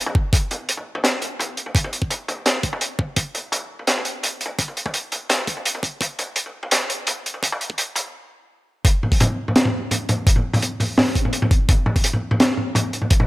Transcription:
0.06 mid tom
0.15 kick
0.33 kick, closed hi-hat, mid tom
0.51 closed hi-hat, mid tom
0.69 closed hi-hat
0.77 mid tom
0.95 mid tom
1.04 snare, closed hi-hat
1.22 closed hi-hat, mid tom
1.39 closed hi-hat, mid tom
1.57 closed hi-hat
1.66 mid tom
1.75 kick, closed hi-hat
1.84 mid tom
1.93 closed hi-hat
2.02 kick
2.10 closed hi-hat, mid tom
2.28 closed hi-hat, mid tom
2.46 snare, closed hi-hat
2.55 mid tom
2.63 kick, closed hi-hat
2.73 mid tom
2.81 closed hi-hat
2.99 kick, mid tom
3.16 kick, closed hi-hat
3.35 closed hi-hat, mid tom
3.52 closed hi-hat, mid tom
3.79 mid tom
3.87 snare, closed hi-hat
3.97 mid tom
4.05 closed hi-hat
4.23 closed hi-hat, mid tom
4.41 closed hi-hat
4.46 mid tom
4.59 kick, closed hi-hat
4.68 mid tom
4.77 closed hi-hat
4.86 kick, mid tom
4.94 closed hi-hat
5.12 closed hi-hat, mid tom
5.29 snare, closed hi-hat, mid tom
5.47 kick, closed hi-hat
5.57 mid tom
5.65 closed hi-hat
5.75 mid tom
5.83 kick, closed hi-hat
6.01 kick, closed hi-hat, mid tom
6.19 closed hi-hat, mid tom
6.36 closed hi-hat
6.46 mid tom
6.63 mid tom
6.71 snare, closed hi-hat
6.89 closed hi-hat, mid tom
7.07 closed hi-hat, mid tom
7.26 closed hi-hat
7.34 mid tom
7.43 kick, closed hi-hat
7.52 mid tom
7.61 closed hi-hat
7.70 kick
7.78 closed hi-hat, mid tom
7.96 closed hi-hat, mid tom
8.85 kick, closed hi-hat
9.03 mid tom
9.12 kick, open hi-hat
9.20 closed hi-hat, mid tom
9.48 mid tom
9.56 snare, closed hi-hat
9.65 mid tom
9.91 closed hi-hat, mid tom
10.09 closed hi-hat, mid tom
10.27 kick, closed hi-hat
10.36 mid tom
10.53 mid tom, open hi-hat
10.62 closed hi-hat
10.80 mid tom, open hi-hat
10.98 snare, mid tom, open hi-hat
11.15 kick, closed hi-hat
11.25 mid tom
11.33 closed hi-hat
11.42 mid tom
11.51 kick, closed hi-hat
11.69 kick, closed hi-hat, mid tom
11.86 mid tom
11.96 kick, open hi-hat
12.04 closed hi-hat
12.13 mid tom
12.31 mid tom
12.40 snare, closed hi-hat
12.57 mid tom
12.75 closed hi-hat, mid tom
12.93 closed hi-hat
13.02 mid tom
13.10 kick, closed hi-hat
13.20 mid tom

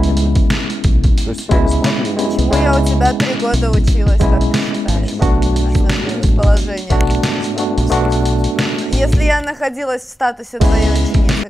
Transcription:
Already playing: C#2 G#3 B3 C#4 E4
0.03 closed hi-hat
0.17 closed hi-hat
0.35 kick, closed hi-hat
0.50 snare, closed hi-hat
0.70 closed hi-hat
0.84 B1, kick, closed hi-hat
1.04 kick, closed hi-hat
1.18 closed hi-hat
1.38 closed hi-hat
1.49 C#2 G#3 B3 C#4 E4, kick, closed hi-hat
1.71 closed hi-hat
1.84 snare, closed hi-hat
2.05 closed hi-hat
2.17 G#3 B3 C#4 E4, closed hi-hat
2.38 C2, closed hi-hat
2.50 C#2 G#3 B3 C#4 E4, closed hi-hat
2.73 closed hi-hat
2.86 closed hi-hat
3.05 closed hi-hat
3.20 snare, closed hi-hat
3.40 closed hi-hat
3.53 B1, closed hi-hat
3.73 kick, closed hi-hat
3.87 kick, closed hi-hat
4.07 kick, closed hi-hat
4.20 B1 G#3 B3 C#4 E4, kick, closed hi-hat
4.41 closed hi-hat
4.54 snare, closed hi-hat
4.74 closed hi-hat
4.88 G#1, closed hi-hat
5.08 closed hi-hat
5.19 B1 A3 B3 D4 F#4, kick, closed hi-hat
5.43 closed hi-hat
5.56 closed hi-hat
5.75 kick, closed hi-hat
5.90 snare, closed hi-hat
6.09 closed hi-hat
6.23 A1, kick, closed hi-hat
6.43 kick, closed hi-hat
6.57 closed hi-hat
6.77 closed hi-hat
6.90 B1 A3 B3 D4 F#4, kick, closed hi-hat
7.11 closed hi-hat
7.23 snare, closed hi-hat
7.44 closed hi-hat
7.56 A3 B3 D4 F#4, closed hi-hat
7.78 A#1, closed hi-hat
7.89 B1 A3 B3 D4 F#4, closed hi-hat
8.12 closed hi-hat
8.25 closed hi-hat
8.44 closed hi-hat
8.59 snare, closed hi-hat
8.79 closed hi-hat
8.93 A1, closed hi-hat
9.12 kick, closed hi-hat
10.60 C#2 G#3 B3 C#4 E4, kick, closed hi-hat, crash
10.82 closed hi-hat
10.96 closed hi-hat
11.14 kick, closed hi-hat
11.29 snare, closed hi-hat

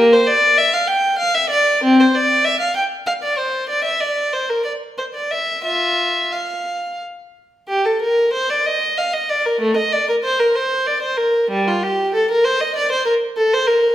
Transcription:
Already playing: A#3
0.13 C5
0.27 D5
0.58 E5
0.73 F5
0.87 G5
1.18 F5
1.34 E5
1.50 D5
1.84 C4
2.00 C5
2.15 D5
2.45 E5
2.60 F5
2.75 G5
3.07 F5
3.23 D5
3.37 C5
3.69 D5
3.84 E5
4.01 D5
4.33 C5
4.49 A#4
4.64 D5
4.98 C5
5.14 D5
5.31 E5
5.64 F4 E5
6.32 F5
7.68 G4
7.85 A4
8.02 A#4
8.33 C5
8.50 D5
8.66 D#5
8.97 F5
9.14 D#5
9.29 D5
9.45 A#4
9.61 A3
9.77 D#5
9.92 D5
10.09 A#4
10.23 C5
10.39 A#4
10.55 C5
10.87 D5
11.02 C5
11.17 A#4
11.50 G3
11.68 F4
11.83 G4
12.14 A4
12.31 A#4
12.45 C5
12.61 D#5
12.76 D5
12.92 C5
13.06 A#4
13.37 A4
13.53 C5
13.67 A#4

